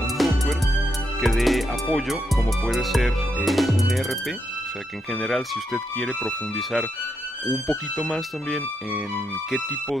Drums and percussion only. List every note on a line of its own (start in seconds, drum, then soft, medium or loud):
0.09 closed hi-hat medium
0.20 snare loud
0.41 closed hi-hat medium
0.52 closed hi-hat medium
0.62 closed hi-hat medium
0.94 closed hi-hat medium
1.26 cross-stick loud
1.26 closed hi-hat soft
1.33 closed hi-hat medium
1.40 closed hi-hat medium
1.47 snare loud
1.47 closed hi-hat medium
1.54 closed hi-hat medium
1.61 closed hi-hat medium
1.78 closed hi-hat medium
2.10 closed hi-hat medium
2.31 closed hi-hat medium
2.52 closed hi-hat medium
2.73 closed hi-hat medium
2.94 cross-stick loud
2.94 closed hi-hat medium
3.47 snare medium
3.47 closed hi-hat medium
3.58 snare loud
3.79 closed hi-hat medium
3.90 closed hi-hat medium
3.97 closed hi-hat medium
4.04 closed hi-hat medium
4.11 closed hi-hat medium
4.18 closed hi-hat soft
4.25 closed hi-hat soft